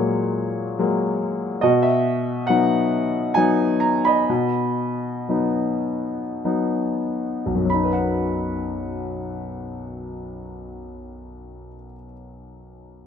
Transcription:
Already playing: A#2 F#3 G#3 A#3 F#4 C#5
0.79 F#3 G#3 A#3
1.61 B2 F#4 D#5
1.82 E5
2.47 F#3 B3 D#4 F#5
3.34 F#3 B3 D#4 G#5
3.80 A#5
4.05 D#5 B5
4.29 B2
5.29 F#3 B3 D#4
6.45 F#3 B3 D#4
7.46 B1
7.55 F#2
7.65 F#3
7.70 B5
7.74 D#4
7.83 B4
7.93 F#5

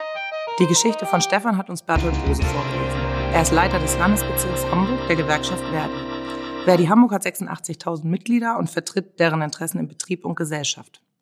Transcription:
0.01 D#5
0.17 G5
0.32 D#5
0.47 A#4
0.60 C5
0.76 A#4
0.89 D#4
1.05 G4
1.94 C#2 C#3 B3 D#4 F4, kick, snare
2.13 snare
2.23 C#2 D#4 F4 B4, kick
2.40 C2 C3 E3 A#3 D4 E4 F4 A4 A#4 C5, kick, crash
2.44 D4
2.74 C5
2.89 A#4
3.04 C5
3.19 G4
3.34 C5
3.52 A#4
3.66 C5
3.82 G4
3.98 C5

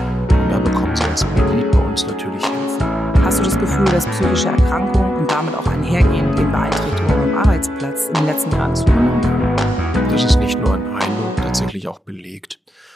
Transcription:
Already playing: B1 G#3 B3 D#4 B4
0.29 B1 F#3 A3 C#4 D#4, kick, closed hi-hat
0.66 B1, closed hi-hat
0.84 D#2
1.02 clap, closed hi-hat
1.21 F#1
1.36 F#1 F#3 A3 C#4 G#4, kick, closed hi-hat
1.73 kick, closed hi-hat
2.08 closed hi-hat
2.44 C#4, clap, closed hi-hat
2.80 A1 E4, closed hi-hat
3.14 A1 E3 G#3 B3 C#4, kick, closed hi-hat
3.51 A1, closed hi-hat
3.70 C#2 B3
3.87 clap, closed hi-hat
4.06 A2
4.21 E2 E3 G#3 B3 C#4 F#4, closed hi-hat
4.42 C#4
4.58 B3, kick, closed hi-hat
4.94 kick, closed hi-hat
5.30 clap, closed hi-hat
5.65 E1, closed hi-hat
6.00 F#1 A3 C#4 E4 G#4, kick, closed hi-hat
6.37 F#1, closed hi-hat
6.56 A1
6.73 clap, closed hi-hat
6.92 F#2
7.07 C#2 A3 C#4 E4 B4, kick, closed hi-hat
7.44 kick, closed hi-hat
7.80 closed hi-hat
8.16 C#4, clap, closed hi-hat
8.51 E1 E4, closed hi-hat
8.86 E1 G#3 B3 D#4 F#4, kick, closed hi-hat
9.23 E1, closed hi-hat
9.42 G#1 B3
9.59 clap, closed hi-hat
9.78 E2
9.94 B1 G#3 B3 D#4 B4, closed hi-hat
10.13 B3
10.30 kick, closed hi-hat
10.66 kick, closed hi-hat
11.01 F#3, clap, closed hi-hat
11.21 F#3
11.37 B1 F#3, closed hi-hat

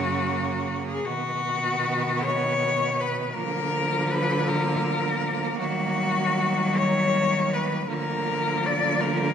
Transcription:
Already playing: F#2 C#3 A#3 F#4
0.88 G#4
1.04 B2 D#3 B3 F#4
2.24 C#5
3.00 B4
3.34 D3 F3 A#3 A#4
4.11 B4
4.48 A#4
5.58 D#3 F#3 F#4
6.77 C#5
7.53 B4
7.89 D3 F3 A#3 A#4
8.66 D5
9.01 A#4

